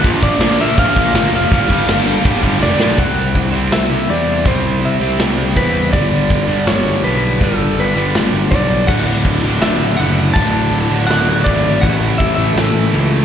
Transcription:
0.04 A#1 A#2 F3 A#3, kick, crash
0.22 A#1 A#2 F3 A#3 D5, kick
0.40 A#1 A#2 F3 A#3, snare, crash
0.60 A#2 F3 A#3 E5
0.77 A#1 A#2 F3 A#3 F5, kick, crash
0.96 A#1 A#2 F3 A#3, kick
1.14 G1 A#2 F3 A#3, snare, crash
1.32 F1 A#2 F3 A#3 F5
1.51 G1 G2 D3 G3 F5, kick, crash
1.69 G1 G2 D3 G3, kick
1.88 G1 G2 D3 G3, snare, crash
2.06 G2 D3 G3
2.23 G1 G2 D3 G3, kick, crash
2.42 G1 G2 D3 G3, kick
2.60 F1 G2 D3 G3 D5, snare
2.78 B1 G2 D3 G3, snare
2.96 C2 C3 G3 C4 F#5, kick, open hi-hat
3.35 C2, kick, open hi-hat
3.52 C2 C3 G3 C4
3.71 C2 E5, snare, open hi-hat
3.90 C2
4.07 E2 C3 G3 C4 D5, open hi-hat
4.45 C2 C3 G3 C4 C5, kick, open hi-hat
4.82 C2 E5, open hi-hat
5.00 C2 C3 G3 C4
5.19 C2, snare, open hi-hat
5.37 C2
5.56 E2 C3 G3 C4 B4, kick, open hi-hat
5.92 G1 G2 D3 G3 D5, kick, open hi-hat
6.30 G1, kick, open hi-hat
6.48 G1 G2 D3 G3
6.66 G1 C#5, snare, open hi-hat
6.85 G1
7.03 B1 G2 D3 G3 B4, open hi-hat
7.40 G1 G2 D3 G3 A4, kick, open hi-hat
7.77 G1 B4, open hi-hat
7.96 G1 G2 D3 G3
8.14 G1, snare, open hi-hat
8.33 G1
8.50 B1 G2 D3 G3 D5, kick, open hi-hat
8.87 D1 D2 A2 D3 F#5, kick, crash
9.24 D1, kick, open hi-hat
9.42 D1 D2 A2 D3
9.61 D1 E5, snare, open hi-hat
9.80 D1
9.97 F#1 D2 A2 F#5, open hi-hat
10.01 D3
10.34 D1 D2 A2 D3 A5, kick, open hi-hat
10.71 D1, open hi-hat
10.89 D1 D2 A2 D3
11.07 D1 F#5, snare, open hi-hat
11.27 D1
11.44 G#1 D2 A2 D5, kick, open hi-hat
11.49 D3
11.81 A1 A2 E3 A3 F#5, kick, open hi-hat
12.18 A1 E5, kick, open hi-hat
12.35 A1 E3 A3 E5
12.39 A2
12.53 A1 A4
12.57 snare, open hi-hat
12.74 A1
12.93 C#2 A2 E3 A3, open hi-hat

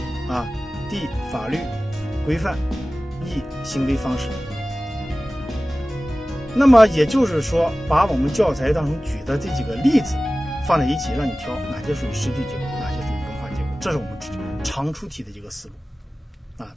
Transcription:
Already playing: C#2 G#3 B3 D#4 F4 A#5
0.14 F4, closed hi-hat
0.24 G#3 B3 D#4 F4
0.33 C#3 G#5, closed hi-hat
0.53 D#4 A#5, kick, closed hi-hat
0.73 C#3 G#3 B3 D#4 F4, closed hi-hat
0.93 C#4, closed hi-hat
1.04 F2
1.11 C#2 G#3 B3 D#4 F4 G#5, kick, closed hi-hat
1.33 C#2, closed hi-hat
1.52 G#3 B3 C#4 D#4 F4 F5, snare, closed hi-hat
1.63 G#1
1.72 C#5, closed hi-hat
1.92 D#4, snare, closed hi-hat
2.02 G#3 B3 D#4 F4
2.12 C#2, closed hi-hat
2.32 C#2 C#4, kick, closed hi-hat
2.41 G#3 B3 D#4 G#4
2.51 B1 D#4, snare, closed hi-hat
2.71 C#2, snare, closed hi-hat
2.81 G#3 B3 D#4 F4
2.91 F4, closed hi-hat
3.11 C#3, closed hi-hat
3.21 G#3 B3 D#4 F4
3.31 D#4, kick, closed hi-hat
3.50 C#3 D#5, closed hi-hat
3.70 G#3 B3 C#4 D#4 F4, closed hi-hat
3.81 F2
3.90 C#2 B3 C#5, kick, closed hi-hat
4.10 C#2 G#3 B3 D#4 F4, snare, closed hi-hat
4.30 C#4, snare, closed hi-hat
4.40 G#1
4.50 G#3 B3 D#4 G#4 F5, closed hi-hat
4.70 D#4, closed hi-hat
4.90 C#2, closed hi-hat
4.99 G#3 B3 D#4 F4
5.10 C#2 C#4 D#5, kick, closed hi-hat
5.29 B1 D#4, closed hi-hat
5.39 G#3 B3 D#4 F4
5.49 C#2 C#5, snare, closed hi-hat
5.69 F4, snare, closed hi-hat
5.79 G#3 B3 D#4 F4
5.89 C#3 B4, closed hi-hat
6.08 D#4, kick, closed hi-hat
6.28 C#3 G#3 B3 D#4 F4 C#5, closed hi-hat
6.48 C#4 D#5, closed hi-hat
6.59 F2
6.68 C#2 G#3 B3 D#4 F4 C#5, kick, closed hi-hat
6.87 C#2, kick, closed hi-hat
7.07 G#3 B3 C#4 D#4 F4, snare, closed hi-hat
7.19 G#1
7.28 closed hi-hat
7.47 D#4, kick, closed hi-hat
7.57 G#3 B3 D#4 F4
7.67 C#2, closed hi-hat
7.87 C#2 C#4, kick, closed hi-hat
7.97 G#3 B3 D#4 F4
8.07 B1 D#4, snare, closed hi-hat
8.27 C#2, snare, closed hi-hat
8.37 G#3 B3 D#4 F4
8.47 F4, kick, closed hi-hat
8.66 C#3, kick, closed hi-hat
8.76 G#3 B3 D#4 F4
8.86 D#4, kick, closed hi-hat
9.06 D#2, kick, closed hi-hat
9.26 C#2 G#3 B3 C#4 D#4 F4, snare, closed hi-hat
9.45 C#2 G#3 B3 C#4 D#4 F#4 F#5
9.76 C#3 F5
9.86 F#4
9.95 G#3 B3 D#4 F#4
10.05 C#2 D#4 F#5
10.25 C#2 G#5
10.45 C#4
10.55 C#2
10.65 F#5
10.74 C#2 G#3 B3 D#4 F#4
11.04 B1 C#4 F5
11.24 F2
11.43 D#4 D#5
11.54 F#2
11.63 G#3 B3 D#4 F#4
11.74 B1
11.83 G#3 B3 C#4 D#4 F#4 C#5
12.03 G#1 G#3 B3 D#4 F4 F#4
12.22 C#2 G#3 B3 C#4 D#4 F#4 B4
12.53 C#3
12.61 F#4 A#4
12.73 G#3 B3 D#4 F#4
12.82 C#2 D#4
13.01 C#2 G#4
13.22 C#4
13.32 C#2
13.50 C#2 G#3 B3 D#4 F#4
13.81 B1 C#4
14.01 F2
14.20 D#4
14.30 F#2
14.39 G#3 B3 D#4 F#4
14.50 B1
14.59 G#3 B3 C#4 D#4 F#4 C#5

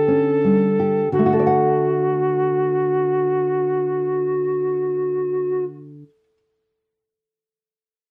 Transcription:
Already playing: D3 G4 A4
0.08 C#4
0.44 G3
0.80 G4
1.12 D3 F#4
1.19 A3
1.26 F#4
1.33 A4
1.39 D5
1.47 F#5

